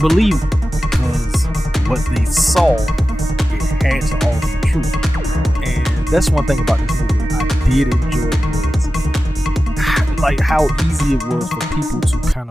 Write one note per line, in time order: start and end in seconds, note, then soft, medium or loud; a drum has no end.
0.00 0.07 D#1 medium
0.00 0.04 D#3 medium
0.00 12.01 D#4 medium
0.00 2.18 A#4 medium
0.00 closed hi-hat soft
0.00 high woodblock soft
0.11 0.19 D#4 medium
0.11 kick loud
0.11 clap loud
0.11 closed hi-hat medium
0.21 0.27 F#1 medium
0.21 0.26 D#4 loud
0.21 closed hi-hat soft
0.31 0.37 F#1 loud
0.31 0.37 E3 medium
0.31 open hi-hat loud
0.31 high woodblock medium
0.42 0.48 F#1 medium
0.42 0.45 D#3 medium
0.42 closed hi-hat soft
0.52 0.55 E3 medium
0.52 kick loud
0.52 closed hi-hat medium
0.52 high woodblock soft
0.62 0.68 D#1 medium
0.62 0.68 A#3 medium
0.62 closed hi-hat soft
0.72 0.78 D#1 loud
0.72 0.78 D#3 medium
0.72 open hi-hat loud
0.83 0.89 D#1 medium
0.83 0.86 D#3 medium
0.83 closed hi-hat soft
0.83 high woodblock medium
0.93 1.01 D#4 medium
0.93 kick loud
0.93 clap loud
0.93 closed hi-hat loud
1.03 1.09 D#2 medium
1.03 1.11 D#3 loud
1.03 open hi-hat medium
1.03 high woodblock soft
1.13 1.20 D#1 loud
1.13 1.17 D#3 loud
1.13 open hi-hat loud
1.24 1.30 D#1 medium
1.24 closed hi-hat soft
1.34 kick loud
1.34 closed hi-hat medium
1.34 high woodblock medium
1.44 1.50 D#1 medium
1.44 1.52 E3 loud
1.44 closed hi-hat soft
1.55 1.61 D#1 loud
1.55 1.60 D#3 medium
1.55 open hi-hat loud
1.55 high woodblock soft
1.65 1.71 D#1 medium
1.65 1.68 D#3 medium
1.65 closed hi-hat soft
1.75 1.83 D#4 medium
1.75 kick loud
1.75 clap loud
1.75 closed hi-hat medium
1.85 1.91 D#1 medium
1.85 1.94 D#3 loud
1.85 closed hi-hat soft
1.85 high woodblock medium
1.96 2.02 D#1 loud
1.96 2.01 D#3 medium
1.96 open hi-hat loud
2.06 2.12 C#2 medium
2.06 closed hi-hat soft
2.06 high woodblock soft
2.16 2.22 D#3 loud
2.16 5.47 C#5 medium
2.16 kick loud
2.16 closed hi-hat medium
2.26 2.33 D#1 medium
2.26 2.32 D#4 medium
2.26 closed hi-hat soft
2.37 2.43 D#1 loud
2.37 2.42 E3 medium
2.37 open hi-hat loud
2.37 high woodblock medium
2.47 2.53 C#2 medium
2.47 2.50 D#3 medium
2.47 closed hi-hat soft
2.57 2.65 D#4 medium
2.57 kick loud
2.57 clap loud
2.57 closed hi-hat loud
2.57 high woodblock soft
2.68 2.74 F#1 medium
2.68 2.73 D#3 medium
2.68 closed hi-hat soft
2.78 2.84 F#1 loud
2.78 open hi-hat loud
2.88 2.94 F#1 medium
2.88 2.91 D#3 medium
2.88 closed hi-hat soft
2.88 high woodblock medium
2.98 3.04 C#3 loud
2.98 kick loud
2.98 closed hi-hat medium
3.09 3.15 D#1 medium
3.09 3.14 A#3 medium
3.09 closed hi-hat soft
3.09 high woodblock soft
3.19 3.25 D#1 loud
3.19 3.24 D#3 medium
3.19 open hi-hat loud
3.29 3.35 D#1 loud
3.29 3.33 D#3 medium
3.29 closed hi-hat soft
3.39 3.48 D#4 medium
3.39 kick loud
3.39 clap loud
3.39 closed hi-hat medium
3.39 high woodblock medium
3.50 3.56 F#1 medium
3.50 3.55 D#4 loud
3.50 closed hi-hat soft
3.60 3.66 F#1 loud
3.60 3.66 E3 medium
3.60 open hi-hat loud
3.60 high woodblock soft
3.70 3.76 F#1 loud
3.70 3.74 D#3 medium
3.70 closed hi-hat soft
3.81 3.84 E3 medium
3.81 kick loud
3.81 closed hi-hat medium
3.91 3.97 D#1 medium
3.91 3.96 A#3 medium
3.91 closed hi-hat soft
3.91 high woodblock medium
4.01 4.07 D#1 loud
4.01 4.07 D#3 medium
4.01 open hi-hat loud
4.11 4.18 D#1 medium
4.11 4.15 D#3 medium
4.11 closed hi-hat soft
4.11 high woodblock soft
4.22 4.30 D#4 medium
4.22 kick loud
4.22 clap loud
4.22 closed hi-hat medium
4.32 4.38 D#2 medium
4.32 4.40 D#3 loud
4.32 open hi-hat medium
4.42 4.48 D#1 loud
4.42 4.46 D#3 loud
4.42 open hi-hat loud
4.42 high woodblock medium
4.53 4.59 D#1 medium
4.53 closed hi-hat soft
4.63 kick loud
4.63 closed hi-hat medium
4.63 high woodblock soft
4.73 4.79 D#1 medium
4.73 4.81 E3 loud
4.73 closed hi-hat soft
4.83 4.89 D#1 loud
4.83 4.89 D#3 medium
4.83 open hi-hat loud
4.94 5.00 D#1 medium
4.94 4.97 D#3 medium
4.94 closed hi-hat soft
4.94 high woodblock medium
5.04 5.09 E3 medium
5.04 kick loud
5.04 clap loud
5.04 closed hi-hat medium
5.14 5.20 D#1 medium
5.14 5.20 E3 medium
5.14 closed hi-hat soft
5.14 zap medium
5.14 high woodblock soft
5.24 5.31 D#1 loud
5.24 5.28 D#4 medium
5.24 open hi-hat loud
5.35 5.41 C#2 medium
5.35 5.43 E3 medium
5.35 closed hi-hat soft
5.45 5.50 D#3 loud
5.45 8.76 A#4 medium
5.45 kick loud
5.45 closed hi-hat medium
5.55 5.61 D#1 medium
5.55 5.61 D#4 medium
5.55 closed hi-hat soft
5.55 high woodblock soft
5.66 5.72 D#1 loud
5.66 5.71 E3 medium
5.66 open hi-hat loud
5.76 5.82 C#2 medium
5.76 5.79 D#3 medium
5.76 closed hi-hat soft
5.86 5.94 D#4 medium
5.86 kick loud
5.86 clap loud
5.86 closed hi-hat medium
5.86 high woodblock medium
5.96 6.02 F#1 medium
5.96 6.02 D#3 medium
5.96 closed hi-hat soft
6.07 6.13 F#1 loud
6.07 open hi-hat loud
6.07 high woodblock soft
6.17 6.23 F#1 medium
6.17 6.20 D#3 medium
6.17 closed hi-hat soft
6.27 6.33 C#3 loud
6.27 kick loud
6.27 closed hi-hat medium
6.37 6.44 D#1 medium
6.37 6.43 A#3 medium
6.37 closed hi-hat soft
6.37 high woodblock medium
6.48 6.54 D#1 loud
6.48 6.53 D#3 medium
6.48 open hi-hat loud
6.58 6.64 D#1 loud
6.58 6.61 D#3 medium
6.58 closed hi-hat soft
6.58 high woodblock soft
6.68 6.76 D#4 medium
6.68 kick loud
6.68 clap loud
6.68 closed hi-hat medium
6.79 6.85 F#1 medium
6.79 6.84 D#4 loud
6.79 closed hi-hat soft
6.89 6.95 F#1 medium
6.89 6.94 E3 medium
6.89 open hi-hat loud
6.89 high woodblock medium
6.99 7.05 F#1 loud
6.99 7.02 D#3 medium
6.99 closed hi-hat soft
7.09 7.13 E3 medium
7.09 kick loud
7.09 closed hi-hat medium
7.09 high woodblock soft
7.20 7.26 D#1 medium
7.20 7.25 A#3 medium
7.20 closed hi-hat soft
7.30 7.36 D#1 loud
7.30 7.35 D#3 medium
7.30 open hi-hat loud
7.40 7.46 D#1 medium
7.40 7.43 D#3 medium
7.40 high woodblock medium
7.50 7.59 D#4 medium
7.50 kick loud
7.50 clap loud
7.50 closed hi-hat loud
7.61 7.67 D#2 medium
7.61 7.69 D#3 loud
7.61 open hi-hat medium
7.61 high woodblock soft
7.71 7.77 D#1 loud
7.71 7.74 D#3 loud
7.71 open hi-hat loud
7.81 7.87 D#1 medium
7.81 closed hi-hat soft
7.92 kick loud
7.92 closed hi-hat medium
7.92 high woodblock medium
8.02 8.08 D#1 medium
8.02 8.10 E3 loud
8.02 closed hi-hat soft
8.12 8.18 D#1 loud
8.12 8.18 D#3 medium
8.12 open hi-hat loud
8.12 high woodblock soft
8.22 8.28 D#1 medium
8.22 8.26 D#3 medium
8.22 closed hi-hat soft
8.33 8.41 D#4 medium
8.33 kick loud
8.33 clap loud
8.33 closed hi-hat medium
8.43 8.49 D#1 medium
8.43 8.51 D#3 loud
8.43 closed hi-hat soft
8.43 high woodblock medium
8.53 8.59 D#1 loud
8.53 8.59 D#3 medium
8.53 open hi-hat loud
8.63 8.70 C#2 loud
8.63 closed hi-hat soft
8.63 high woodblock soft
8.74 8.79 D#3 loud
8.74 12.05 D#5 medium
8.74 kick loud
8.74 closed hi-hat medium
8.84 8.90 D#1 medium
8.84 8.89 D#4 medium
8.84 closed hi-hat soft
8.94 9.00 D#1 loud
8.94 9.00 E3 medium
8.94 open hi-hat loud
8.94 high woodblock medium
9.05 9.11 C#2 medium
9.05 9.08 D#3 medium
9.05 closed hi-hat soft
9.15 9.23 D#4 medium
9.15 kick loud
9.15 clap loud
9.15 closed hi-hat loud
9.15 high woodblock soft
9.25 9.31 F#1 medium
9.25 9.31 D#3 medium
9.25 closed hi-hat soft
9.35 9.41 F#1 medium
9.35 open hi-hat loud
9.46 9.52 F#1 medium
9.46 9.49 D#3 medium
9.46 high woodblock medium
9.56 9.61 C#3 loud
9.56 kick loud
9.56 closed hi-hat loud
9.66 9.72 D#1 medium
9.66 9.72 A#3 medium
9.66 closed hi-hat soft
9.66 high woodblock soft
9.76 9.83 D#1 loud
9.76 9.82 D#3 medium
9.76 open hi-hat loud
9.87 9.93 D#1 medium
9.87 9.90 D#3 medium
9.87 closed hi-hat soft
9.97 10.05 D#4 medium
9.97 kick loud
9.97 clap loud
9.97 closed hi-hat medium
9.97 high woodblock medium
10.07 10.13 F#1 medium
10.07 10.13 D#4 loud
10.07 closed hi-hat soft
10.18 10.24 F#1 medium
10.18 10.23 E3 medium
10.18 open hi-hat loud
10.18 high woodblock soft
10.28 10.34 F#1 medium
10.28 10.31 D#3 medium
10.28 closed hi-hat soft
10.38 10.41 E3 medium
10.38 kick loud
10.38 closed hi-hat loud
10.48 10.54 D#1 medium
10.48 10.54 A#3 medium
10.48 closed hi-hat soft
10.48 high woodblock medium
10.59 10.65 D#1 loud
10.59 10.64 D#3 medium
10.59 open hi-hat loud
10.69 10.75 D#1 medium
10.69 10.72 D#3 medium
10.69 closed hi-hat soft
10.69 high woodblock soft
10.79 10.87 D#4 medium
10.79 kick loud
10.79 clap loud
10.79 closed hi-hat loud
10.90 10.96 D#2 medium
10.90 10.98 D#3 loud
10.90 open hi-hat medium
11.00 11.06 D#1 loud
11.00 11.03 D#3 loud
11.00 clap medium
11.00 open hi-hat loud
11.00 high woodblock medium
11.10 11.16 D#1 medium
11.20 closed hi-hat loud
11.20 high woodblock soft
11.31 11.39 E3 loud
11.31 closed hi-hat soft
11.41 11.46 F#3 medium
11.41 open hi-hat loud
11.51 11.54 E3 medium
11.51 closed hi-hat soft
11.51 high woodblock medium
11.61 11.67 E3 medium
11.61 clap loud
11.61 closed hi-hat medium
11.72 11.77 D#4 medium
11.72 closed hi-hat soft
11.72 high woodblock soft
11.82 11.94 D#4 medium
11.82 open hi-hat loud
11.92 12.00 D#3 medium
11.92 closed hi-hat soft
12.03 12.08 D#3 loud
12.03 12.32 D#4 medium
12.03 12.32 A#4 medium
12.03 kick loud
12.03 closed hi-hat medium
12.13 12.19 D#1 medium
12.13 12.18 D#4 medium
12.13 closed hi-hat soft
12.13 high woodblock soft
12.23 12.29 D#1 loud
12.23 12.29 E3 medium
12.23 open hi-hat loud